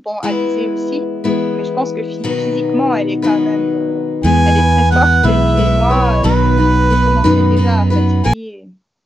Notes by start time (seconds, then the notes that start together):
0.23 E3 G#3 B3 E4 B4
1.24 E3 G#3 B3 E4 B4
2.24 B2 D#3 F#3 B3 D#4 B4
3.22 B2 D#3 F#3 B3 D#4 B4
4.23 E2 E3 G#3 B3 E4 B4 G#5
4.56 B3 E4 B4
4.91 G#3 B3 E4 B4 F#5
5.23 B1 E3 G#3 B3 E4 B4 E5
5.57 G#3 B3 E4 B4
5.90 B3 E4 B4 C#5
6.23 B1 B2 D#3 F#3 B3 D#4 B4
6.57 F#3 B3 D#4 B4
6.90 F#3 B3 D#4 B4
7.24 F#2 B2 D#3 F#3 B3 D#4 B4
7.56 F#3 B3 D#4 B4
7.90 F#3 B3 D#4 B4
8.24 A#1 A#3 C#4 F#4 A#4 G#5